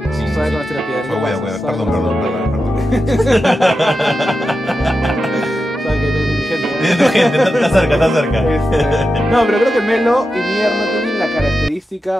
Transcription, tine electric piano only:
Already playing: C#3 A3 C#4 E4 F#4 G#4
1.12 A3 C#4 E4 A4
1.86 A3 C#4 E4 G#4
2.58 A#3 C4 D#4 F4
2.67 G4
4.05 A#3 C4 D#4 G4
4.78 A#3 C4 D#4 G4
6.97 A#3 C4 D#4 G4
7.71 A#3 C4 D#4 G4
8.44 A#3 C4 D#4 G4
8.81 A#3 C4 D#4 G5
9.91 A#3 C4 D#4 G5
10.64 A#3 C4 D#4 F4

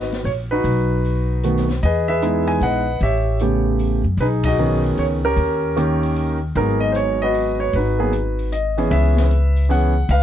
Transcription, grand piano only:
Already playing: F#4 B4
0.25 C#5
0.51 D#4 F#4 B4
1.44 D#3 A3 B3 F#4
1.83 G#4 B4 D#5
2.08 G#4 B4 E5
2.22 G#3 B3 D#4 E4
2.48 G#5
2.63 B4 D#5 F#5
3.03 G4 C#5 E5
3.41 C#3 A3 B3 G4
4.20 D#4 G#4 B4
4.45 F#4 G#4 D#5
4.59 D#3 B3 C#4 G#4
4.99 C#5
5.25 C#4 G4 A#4
5.77 D#3 A#3 C#4 G4
6.55 F#3 G#3 B3 D#4 F#4 G#4 A#4
6.80 D#5
6.92 C5
6.96 C#5
7.22 F#4 B4 D#5
7.60 C#5
7.75 D#4 F#4 B4
7.99 F#3 A#3 B3 G#4
8.52 D#5
8.78 E3 B3 C#4 G#4
8.91 B4 E5
9.69 E3 B3 C#4 G#4 F#5
10.11 B4 F5

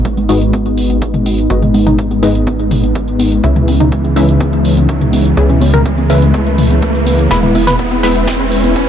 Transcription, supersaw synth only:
Already playing: G#2 G#3 B3 D#4 B4 D#5
0.29 G#2 G#3 B3 D#4 B4 D#5
1.50 G#2 G#3 B3 D#4 B4 D#5
2.23 G#2 G#3 B3 D#4 B4 D#5
3.44 C#3 G#3 C#4 E4 B4 E5
4.16 C#3 G#3 C#4 E4 B4 E5
5.37 C#3 G#3 C#4 E4 B4 E5
6.10 C#3 G#3 C#4 E4 B4 E5
7.31 G#3 B3 E4 B4 E5
8.03 G#3 B3 E4 B4 E5

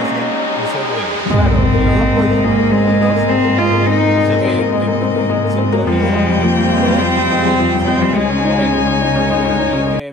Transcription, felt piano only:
Already playing: G#3 D#4
0.00 C#4
1.31 G#3
1.45 A#3
1.59 C4
1.74 A#3
1.88 G#3
2.02 A#3
2.16 C4
2.30 A#3
2.44 G#3
2.59 A#3
2.73 C4
2.87 A#3
3.01 G#3
3.15 A#3
3.30 C4
3.44 A#3
3.58 G#3
3.73 A#3
3.87 C4
4.01 A#3
4.16 G#3
4.30 A#3
4.45 C4
4.59 A#3
4.72 G#3
4.87 A#3
5.02 C4
5.16 A#3
5.30 G#3
5.44 A#3
5.58 C4
5.73 A#3
5.87 F3
6.01 G3
6.15 G#3
6.30 G3
6.43 F3
6.58 G3
6.72 G#3
6.87 G3
7.01 F3
7.16 G3
7.30 G#3
7.45 G3
7.59 F3
7.74 G3
7.88 G#3
8.01 G3
8.15 G#3
8.30 C#4
8.44 D#4
8.59 C#4
8.73 G#3
8.87 C#4
9.01 D#4
9.16 C#4
9.30 G#3
9.45 C#4
9.59 D#4
9.73 C#4
9.87 G#3

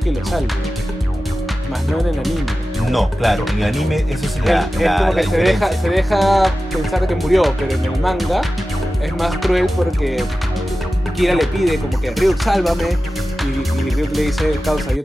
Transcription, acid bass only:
0.15 F#2
0.26 C#2
0.39 D#2
0.64 D#3
0.76 G#2
1.01 F#2
1.14 C#2
1.25 D#2
1.50 D#3
1.63 G#2
1.88 F#2
2.00 C#2
2.13 D#2
2.38 D#3
2.50 G#2
2.74 F#2
2.88 C#2
2.99 D#2
3.24 D#2
3.37 A#2
3.62 D#2
3.73 D#2
3.87 A#2
4.12 D#3
4.23 G#2
4.36 F#2
4.61 C#2
4.73 D#2
4.98 D#3
5.11 G#2
5.22 F#2
5.47 C#2
5.60 D#2
5.85 D#3
5.97 G#2
6.10 F#2
6.35 C#2
6.46 D#2
6.71 D#3
6.84 G#2
6.96 F#2
7.21 C#2
7.34 D#2
7.59 D#3
7.70 G#2
7.83 F#2
8.08 C#2
8.20 D#2
8.45 D#3
8.58 G#2
8.69 F#2
8.94 C#2
9.07 D#2
9.32 D#3
9.44 G#2
9.57 F#2
9.82 C#2
9.93 D#2
10.18 D#3
10.31 G#2
10.43 F#2
10.68 C#2
10.81 D#2
11.06 D#3
11.17 D#2
11.30 D#3
11.42 D#2
11.55 F#3
11.67 D#3
11.92 D#2
12.05 F#2
12.16 D#3
12.29 G#2
12.66 C#2
12.79 D#2
12.91 F#2
13.04 D#3
13.16 G#2
13.54 C#2
13.65 D#2
13.78 F#2
13.90 D#3
14.03 G#2
14.39 C#2
14.53 D#2
14.64 F#2
14.77 D#3
14.89 G#2

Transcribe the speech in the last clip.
que lo salve más no en el anime No, claro, en el anime eso es la, es la- como la que se deja se deja pensar que murió pero en el manga es más cruel porque Kira le pide como que Ryuk sálvame y, y Ryuk le dice causa yo